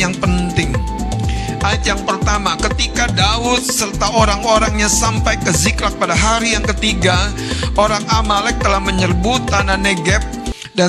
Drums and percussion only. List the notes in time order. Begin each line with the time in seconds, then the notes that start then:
0.00 mid tom, cabasa
0.13 closed hi-hat, muted conga, cabasa
0.25 kick, mid tom, cabasa
0.38 closed hi-hat
0.49 muted conga, high conga, cabasa
0.63 closed hi-hat, high conga, cabasa
0.74 kick, cross-stick, cabasa
0.87 closed hi-hat, cabasa
0.98 muted conga, high conga, low conga, cabasa
1.12 closed hi-hat, low conga, cabasa
1.23 kick, high conga, cabasa
1.36 muted conga, low conga, cabasa
1.48 mid tom, high conga, cabasa
1.60 cross-stick, closed hi-hat, mid tom, muted conga, cabasa
1.73 kick, cross-stick, cabasa
1.85 closed hi-hat, muted conga, high conga, low conga
1.97 cabasa
2.10 closed hi-hat, muted conga, cabasa
2.22 kick, mid tom, cabasa
2.35 closed hi-hat
2.46 muted conga, high conga, cabasa
2.59 closed hi-hat, high conga, cabasa
2.71 kick, cross-stick, cabasa
2.84 closed hi-hat, cabasa
2.95 muted conga, high conga, low conga, cabasa
3.08 closed hi-hat, low conga, cabasa
3.20 kick, mid tom, cabasa
3.33 closed hi-hat, muted conga, cabasa
3.44 cabasa
3.57 cross-stick, closed hi-hat, muted conga, high conga, cabasa
3.69 cross-stick, high conga, cabasa
3.82 closed hi-hat, muted conga
3.93 mid tom, cabasa
4.06 closed hi-hat, muted conga, cabasa
4.18 kick, mid tom, cabasa
4.31 closed hi-hat
4.43 muted conga, high conga, cabasa
4.56 closed hi-hat, high conga, cabasa
4.67 kick, cross-stick, cabasa
4.80 closed hi-hat, cabasa
4.92 muted conga, high conga, low conga, cabasa
5.05 closed hi-hat, low conga, cabasa
5.17 kick, high conga, cabasa
5.30 muted conga, low conga, cabasa
5.41 mid tom, high conga, cabasa
5.54 cross-stick, closed hi-hat, mid tom, muted conga, cabasa
5.66 kick, cross-stick, cabasa
5.79 closed hi-hat, muted conga, high conga, low conga
5.90 cabasa
6.03 closed hi-hat, muted conga, cabasa
6.15 kick, mid tom, cabasa
6.28 closed hi-hat
6.40 muted conga, high conga, cabasa
6.53 closed hi-hat, high conga, cabasa
6.64 kick, cross-stick, cabasa
6.77 closed hi-hat, cabasa
6.89 muted conga, high conga, low conga, cabasa
7.02 closed hi-hat, cabasa
7.14 kick, cabasa
7.27 muted conga, cabasa
7.38 cabasa
7.50 cross-stick, closed hi-hat, muted conga, high conga, cabasa
7.63 kick, cross-stick, high conga, cabasa
7.76 closed hi-hat, muted conga
7.87 mid tom, cabasa
8.00 closed hi-hat, muted conga, cabasa
8.12 kick, mid tom, cabasa
8.25 closed hi-hat
8.36 muted conga, high conga, cabasa
8.49 closed hi-hat, high conga, cabasa
8.61 kick, cross-stick, muted conga, cabasa
8.74 closed hi-hat, cabasa
8.85 muted conga, high conga, low conga, cabasa
8.98 closed hi-hat, low conga, cabasa
9.10 kick, high conga, cabasa
9.23 muted conga, low conga, cabasa
9.35 mid tom, high conga, cabasa
9.48 cross-stick, closed hi-hat, mid tom, cabasa
9.59 kick, cross-stick, cabasa
9.72 closed hi-hat, muted conga, high conga, low conga
9.84 cabasa
9.97 closed hi-hat, muted conga, cabasa
10.08 kick, mid tom, cabasa
10.21 closed hi-hat, cabasa
10.33 muted conga, high conga, cabasa
10.46 closed hi-hat, high conga, cabasa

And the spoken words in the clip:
yang penting. Ayat yang pertama, ketika Daud serta orang-orangnya sampai ke Ziklag pada hari yang ketiga, orang Amalek telah menyerbu tanah Negeb dan